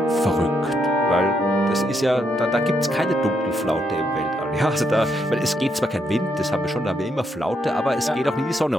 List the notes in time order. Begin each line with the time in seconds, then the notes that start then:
Already playing: D#3 A#3 D#4 G4
0.29 D3
0.66 C3 D4 G4 A#4
1.03 A#2
1.40 G2 G3 A#4 D5
1.77 C3
2.13 A#2 A3 D4 D5
2.51 D3 A#3
2.88 C3 C4 D#4 C5
3.25 A2
3.62 G2 D#4 G4 C5
4.01 C3
4.39 D3 D4 A4 D5
4.78 A3
5.17 G3
5.55 A3
5.93 D3 F#3 A4 D5
6.32 D#4
6.71 D4
7.09 C4
7.47 A#3 D4 G4
7.86 A#3
8.23 A3 F4 A4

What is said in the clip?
verrückt, weil das ist ja, da, da gibt's keine Dunkelflaute im Weltall. Ja, also da, weil es geht zwar kein Wind, das haben wir schon, da haben wir immer Flaute, aber es ja. geht auch nie die Sonne